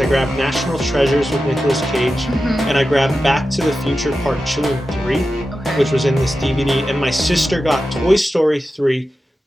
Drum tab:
CC |x---x-----------|----------------|----------------|----------------|
HH |----------------|o---o---o---o---|o---o---o---o---|o---o---o---o---|
SD |----o---o-o-oooo|----o-------o---|----o-------o---|----o-------o---|
BD |o-----o---------|o-o-----o-----o-|o-----o-o-------|o-o-----o-----o-|